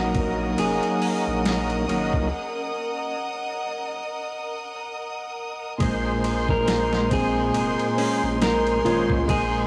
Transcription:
0.00 0.55 A#1 loud
0.00 1.84 F#3 medium
0.00 1.85 A#3 medium
0.00 2.32 C#4 medium
0.00 1.86 D#4 medium
0.00 0.55 F#4 medium
0.00 2.33 A#4 medium
0.00 5.76 A#4 medium
0.00 5.76 D#5 medium
0.00 5.76 F#5 medium
0.00 5.76 D#6 medium
0.15 kick medium
0.15 ride medium
0.58 0.80 F1 loud
0.58 2.29 G#4 medium
0.58 ride medium
0.83 ride soft
1.02 open hi-hat medium
1.27 1.86 A#1 loud
1.45 snare loud
1.45 ride medium
1.70 ride soft
1.88 2.11 G#1 medium
1.88 2.28 F#3 medium
1.88 2.28 A#3 medium
1.88 2.29 D#4 medium
1.88 ride medium
2.13 2.30 C#2 medium
2.13 kick medium
5.78 7.51 A#1 loud
5.78 8.79 A#2 medium
5.78 6.22 G#3 loud
5.78 8.80 G#3 medium
5.78 9.67 G#3 medium
5.78 9.67 G#4 medium
5.78 9.67 A#4 medium
5.78 8.81 C5 medium
5.78 9.67 G#5 medium
5.78 9.67 C6 medium
5.78 kick loud
5.78 ride medium
6.24 ride medium
6.49 7.13 A#4 loud
6.49 kick loud
6.67 7.09 A#3 medium
6.67 snare loud
6.67 ride medium
6.93 snare medium
7.11 7.94 C4 medium
7.11 8.43 G#4 loud
7.11 kick loud
7.11 ride medium
7.54 7.76 F1 medium
7.54 ride medium
7.79 ride soft
7.98 8.39 C#4 medium
7.98 open hi-hat medium
8.23 8.81 A#1 loud
8.42 9.25 A#4 medium
8.42 snare loud
8.42 ride medium
8.67 ride soft
8.84 9.07 G#1 medium
8.84 9.23 A#2 medium
8.84 9.24 G#3 medium
8.84 9.25 C#4 loud
8.84 9.25 F4 loud
8.84 9.24 C5 medium
8.84 ride medium
9.10 9.26 C#2 medium
9.10 kick loud
9.26 9.67 A#1 loud
9.26 9.67 A#2 medium
9.26 9.67 G#3 medium
9.26 9.67 G#3 loud
9.26 9.67 G#4 loud
9.26 kick loud
9.26 ride medium
9.30 9.67 C5 medium

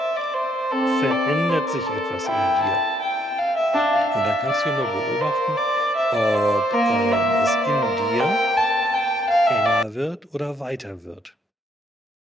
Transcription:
0.00 0.16 E5 medium
0.17 0.35 D5 medium
0.34 0.73 C5 medium
0.71 1.08 C4 medium
0.71 1.11 A4 medium
1.11 1.49 D5 medium
1.49 1.69 C5 medium
1.69 1.88 A#4 medium
1.88 2.25 A4 medium
2.26 2.61 E4 medium
2.26 2.64 G5 medium
2.63 3.00 A5 medium
3.02 3.38 G5 medium
3.38 3.57 F5 medium
3.57 3.76 E5 medium
3.74 3.93 D4 medium
3.93 4.12 F5 medium
4.11 4.48 E5 medium
4.49 4.86 D5 medium
4.84 5.21 A#4 medium
5.21 5.59 C5 medium
5.57 5.96 D5 medium
5.96 6.16 E5 medium
6.16 6.35 D5 medium
6.35 6.73 C5 medium
6.74 7.08 A#3 medium
6.74 7.11 A#4 medium
7.12 7.49 E5 medium
7.47 7.66 D5 medium
7.67 7.84 C5 medium
7.82 8.20 A#4 medium
8.20 8.57 G5 loud
8.57 8.94 A5 medium
8.94 9.31 G5 medium
9.30 9.48 F5 medium
9.47 9.66 E5 medium
9.66 9.83 D5 loud

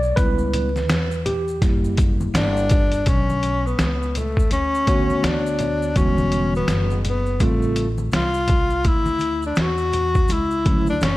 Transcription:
0.00 0.14 B1 medium
0.00 0.18 D5 medium
0.00 maracas soft
0.16 0.89 C#2 loud
0.16 0.68 G3 medium
0.16 0.68 B3 medium
0.16 0.69 E4 medium
0.16 1.22 B4 loud
0.16 kick loud
0.16 closed hi-hat medium
0.16 maracas medium
0.38 maracas soft
0.54 closed hi-hat medium
0.54 high conga soft
0.54 low conga medium
0.54 maracas soft
0.76 snare soft
0.76 maracas soft
0.89 1.58 E2 loud
0.89 snare loud
0.89 closed hi-hat medium
0.89 maracas medium
1.11 maracas soft
1.26 1.94 G4 medium
1.26 closed hi-hat medium
1.26 low conga medium
1.26 maracas medium
1.48 maracas soft
1.62 2.31 F#1 loud
1.62 2.67 G3 medium
1.62 2.67 A#3 medium
1.62 2.67 E4 medium
1.62 kick loud
1.62 snare soft
1.62 closed hi-hat loud
1.62 maracas medium
1.84 maracas soft
1.97 kick loud
1.97 closed hi-hat medium
1.97 maracas soft
2.20 high conga medium
2.20 maracas soft
2.34 3.03 G1 medium
2.34 3.10 D4 loud
2.34 snare loud
2.34 closed hi-hat loud
2.34 maracas medium
2.57 maracas medium
2.69 kick loud
2.69 closed hi-hat medium
2.69 low conga medium
2.69 maracas medium
2.92 closed hi-hat medium
2.92 maracas soft
3.06 3.75 B1 medium
3.06 3.68 C#4 medium
3.06 kick loud
3.06 closed hi-hat medium
3.06 maracas medium
3.30 high conga medium
3.30 maracas soft
3.43 closed hi-hat medium
3.43 high conga soft
3.43 maracas soft
3.66 4.19 B3 medium
3.66 maracas soft
3.79 4.48 C#2 medium
3.79 snare loud
3.79 closed hi-hat medium
3.79 maracas medium
4.02 maracas soft
4.15 4.52 A3 medium
4.15 closed hi-hat medium
4.15 low conga medium
4.15 maracas soft
4.37 kick medium
4.37 maracas soft
4.51 5.20 D2 medium
4.51 5.26 C#4 medium
4.51 closed hi-hat medium
4.51 maracas medium
4.75 maracas soft
4.87 5.90 D3 medium
4.87 5.90 A3 medium
4.87 5.90 B3 medium
4.87 5.91 F#4 medium
4.87 5.91 C#5 medium
4.87 kick medium
4.87 closed hi-hat medium
4.87 maracas soft
5.10 high conga medium
5.10 maracas soft
5.23 5.97 D2 medium
5.23 5.99 D4 medium
5.23 snare loud
5.23 closed hi-hat medium
5.23 maracas medium
5.46 maracas medium
5.59 closed hi-hat medium
5.59 low conga medium
5.59 maracas soft
5.82 maracas soft
5.96 6.65 E1 loud
5.96 6.99 D3 medium
5.96 6.99 E3 medium
5.96 6.04 F#3 soft
5.96 6.99 B3 medium
5.96 6.54 C#4 loud
5.96 6.99 F#4 medium
5.96 kick loud
5.96 closed hi-hat medium
5.96 maracas medium
6.02 7.02 G3 medium
6.18 high conga medium
6.18 maracas soft
6.32 closed hi-hat medium
6.32 high conga soft
6.32 maracas soft
6.55 7.02 B3 medium
6.55 maracas soft
6.68 7.37 F#1 loud
6.68 snare loud
6.68 closed hi-hat medium
6.68 maracas medium
6.90 maracas soft
7.05 closed hi-hat medium
7.05 low conga medium
7.05 maracas soft
7.09 7.45 B3 medium
7.26 maracas soft
7.40 8.09 A1 loud
7.40 7.85 C#3 medium
7.40 7.85 G3 medium
7.40 7.86 A3 medium
7.40 7.89 A3 medium
7.40 7.86 C4 medium
7.40 7.86 F4 medium
7.40 kick medium
7.40 closed hi-hat medium
7.40 maracas medium
7.62 maracas soft
7.76 closed hi-hat medium
7.76 maracas soft
7.98 high conga medium
7.98 maracas soft
8.12 8.81 C2 medium
8.12 snare loud
8.12 closed hi-hat medium
8.12 maracas medium
8.16 8.89 F4 loud
8.34 maracas medium
8.48 kick medium
8.48 closed hi-hat medium
8.48 low conga medium
8.48 maracas soft
8.70 maracas soft
8.84 9.54 D2 loud
8.84 9.44 E4 loud
8.84 kick loud
8.84 closed hi-hat medium
8.84 maracas medium
9.06 high conga medium
9.06 maracas soft
9.19 closed hi-hat medium
9.19 high conga soft
9.19 maracas soft
9.42 9.62 D4 medium
9.42 maracas soft
9.55 10.26 E2 loud
9.55 snare loud
9.55 closed hi-hat medium
9.55 maracas medium
9.61 10.34 F#4 loud
9.78 maracas soft
9.93 closed hi-hat medium
9.93 low conga medium
9.93 maracas soft
10.15 kick medium
10.15 maracas soft
10.28 10.98 C#2 medium
10.28 closed hi-hat medium
10.28 maracas medium
10.32 10.89 E4 loud
10.51 maracas soft
10.65 10.93 D3 medium
10.65 10.93 F#3 medium
10.65 10.93 A3 medium
10.65 10.94 C#4 medium
10.65 10.94 E4 medium
10.65 kick loud
10.65 closed hi-hat medium
10.65 maracas soft
10.87 11.02 D4 loud
10.87 high conga medium
10.87 maracas soft
11.01 11.17 F#1 medium
11.01 11.17 C#4 medium
11.01 snare loud
11.01 closed hi-hat medium
11.01 maracas medium

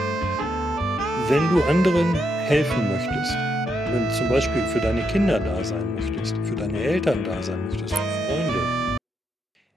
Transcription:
0.00 0.12 G2 medium
0.00 0.18 D3 medium
0.00 0.19 A3 medium
0.00 0.40 C5 medium
0.21 0.36 F#2 medium
0.21 0.38 D3 medium
0.21 0.39 A3 medium
0.39 0.70 D2 medium
0.39 0.94 D3 medium
0.39 0.95 B3 medium
0.39 0.42 G#4 medium
0.39 0.80 A4 medium
0.79 0.94 G2 medium
0.79 0.98 D5 medium
0.98 1.28 D2 medium
0.98 1.33 D3 medium
0.98 1.33 A3 medium
0.98 1.41 A4 medium
1.37 1.51 F#2 medium
1.37 1.54 D3 medium
1.37 1.54 A3 medium
1.37 1.52 G4 medium
1.55 1.85 D2 medium
1.55 2.09 D3 medium
1.55 2.10 A3 medium
1.55 1.94 C5 loud
1.94 2.09 F#2 medium
1.94 2.10 B4 loud
2.13 2.43 A2 medium
2.13 2.48 D3 medium
2.13 2.49 A3 medium
2.13 2.56 E5 medium
2.52 2.67 C3 medium
2.52 2.69 D3 medium
2.52 2.69 A3 medium
2.56 2.68 D5 medium
2.70 3.00 B2 medium
2.70 3.25 D3 medium
2.70 3.26 B3 medium
2.70 2.79 B4 medium
2.70 2.78 C#5 medium
2.70 3.11 E5 medium
3.09 3.24 D3 medium
3.09 3.66 F#5 loud
3.29 3.58 C3 medium
3.29 3.64 D3 medium
3.29 3.64 A3 loud
3.67 3.82 G#1 medium
3.67 3.84 D3 medium
3.67 3.85 A3 medium
3.67 5.94 E5 loud
3.86 4.15 A1 loud
3.86 4.40 A2 medium
3.86 4.40 E3 medium
4.25 4.39 C#2 medium
4.43 4.73 D2 medium
4.43 4.79 A2 medium
4.43 4.79 E3 medium
4.82 4.97 C#2 medium
4.82 4.99 A2 medium
4.82 5.00 E3 medium
5.00 5.31 A1 medium
5.00 5.55 A2 medium
5.00 5.55 F#3 medium
5.41 5.55 D2 medium
5.57 5.89 A1 medium
5.57 5.93 A2 medium
5.57 5.94 E3 medium
5.98 6.13 C#2 medium
5.98 6.15 A2 medium
5.98 6.15 E3 medium
6.17 6.46 A1 loud
6.17 6.71 A2 medium
6.17 6.71 E3 medium
6.57 6.70 C#2 medium
6.74 7.04 E2 medium
6.74 7.09 A2 medium
6.74 7.10 E3 medium
7.12 7.28 G2 medium
7.12 7.30 A2 medium
7.12 7.30 E3 medium
7.32 7.62 F#2 medium
7.32 7.86 A2 medium
7.32 7.86 F#3 medium
7.72 7.86 A2 medium
7.90 8.19 G2 medium
7.90 8.25 A2 medium
7.90 8.25 E3 medium
7.90 8.00 A#4 medium
7.90 8.02 C5 medium
7.90 8.51 D#5 loud
8.29 8.43 E2 medium
8.29 8.46 A2 medium
8.29 8.46 E3 medium
8.48 8.77 E1 loud
8.48 8.98 E2 medium
8.48 8.98 B2 medium
8.48 8.98 D5 loud
8.87 8.98 G#1 medium

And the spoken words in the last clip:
wenn du anderen helfen möchtest, wenn zum Beispiel für deine Kinder da sein möchtest, für deine Eltern da sein möchtest, für Freunde,